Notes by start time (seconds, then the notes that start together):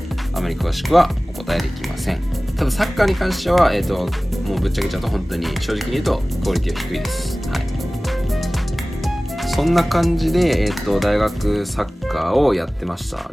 0.00 shaker
0.11 C4, kick, shaker
0.25 F1, muted conga, shaker
0.36 F3, high conga, shaker
0.50 shaker
0.60 F1, kick, muted conga, shaker
0.85 F3, finger snap, muted conga, high conga, shaker
0.99 D#1 F3, shaker
1.10 kick, muted conga, shaker
1.34 A#3, high conga, shaker
1.48 F1 D#4, muted conga, shaker
1.58 C4, finger snap, kick, low conga, shaker
1.73 muted conga
1.84 F1 F3, finger snap, high conga, shaker
1.98 muted conga, shaker
2.09 kick, shaker
2.22 F1, muted conga, shaker
2.34 F3, high conga, shaker
2.48 F3, shaker
2.58 F1, kick, muted conga, high conga, shaker
2.72 low conga
2.83 A#3, finger snap, muted conga, high conga, shaker
2.97 D#1 D#4, shaker
3.08 C4, finger snap, kick, muted conga, shaker
3.22 high conga
3.33 F3, high conga, shaker
3.46 F1, muted conga, shaker
3.58 finger snap, kick, low conga, shaker
3.72 muted conga
3.82 F1 F3, high conga, shaker
3.96 F3, muted conga, shaker
4.08 kick, shaker
4.21 F1, muted conga, shaker
4.32 A#3, high conga, shaker
4.46 D#4, shaker
4.57 F1 C4, kick, muted conga, shaker
4.70 shaker
4.82 F3, finger snap, muted conga, high conga, shaker
4.95 D#1, shaker
5.07 kick, muted conga, shaker
5.32 F3, high conga, shaker
5.45 F1 D#3, muted conga, shaker
5.56 D#3 G#3 F4 G4, finger snap, kick, closed hi-hat, mid tom, low conga, shaker
5.70 closed hi-hat, muted conga
5.81 F1 A#3, finger snap, high conga, shaker
5.95 D#4, mid tom, muted conga, shaker
6.06 C4, kick, closed hi-hat, shaker
6.20 F1, muted conga, shaker
6.31 F3, high conga, shaker
6.45 closed hi-hat, shaker
6.56 F1, kick, closed hi-hat, mid tom, muted conga, high conga, shaker
6.69 closed hi-hat, low conga
6.80 F3, finger snap, muted conga, high conga, shaker
6.94 D#1 F3 D#5, shaker
7.05 C5, finger snap, kick, closed hi-hat, muted conga, shaker
7.19 high conga
7.30 A#3, high conga, shaker
7.43 F1 D#4, closed hi-hat, muted conga, shaker
7.55 C4, finger snap, kick, closed hi-hat, mid tom, low conga, shaker
7.68 closed hi-hat, muted conga
7.79 F1 F3, high conga, shaker
7.93 mid tom, muted conga, shaker
8.04 C5, kick, closed hi-hat, shaker
8.18 F1, muted conga, shaker
8.29 F3 D#5, high conga, shaker
8.42 F3, closed hi-hat, shaker
8.54 F1, kick, closed hi-hat, muted conga, shaker
8.68 closed hi-hat
8.78 A#3, finger snap, muted conga, high conga, shaker
8.92 D#1 D#4, shaker
9.04 C4 G#5, kick, closed hi-hat, muted conga, shaker
9.17 mid tom
9.28 F3 F5, high conga, shaker
9.42 F1, closed hi-hat, muted conga, shaker
9.53 finger snap, kick, closed hi-hat, mid tom, low conga, shaker
9.67 closed hi-hat, muted conga
9.78 F1 F3, finger snap, high conga, shaker
9.91 F3, mid tom, muted conga, shaker
10.03 kick, closed hi-hat, shaker
10.17 F1, muted conga, shaker
10.27 A#3, high conga, shaker
10.41 D#4, closed hi-hat, shaker
10.52 F1 C4, kick, closed hi-hat, mid tom, muted conga, high conga, shaker
10.66 closed hi-hat, low conga
10.77 F3, finger snap, muted conga, high conga, shaker
10.91 D#1 D#5, shaker
11.02 C5, finger snap, kick, closed hi-hat, muted conga, shaker
11.15 high conga
11.26 F3, high conga, shaker
11.40 F1 F3, closed hi-hat, muted conga, shaker
12.02 C5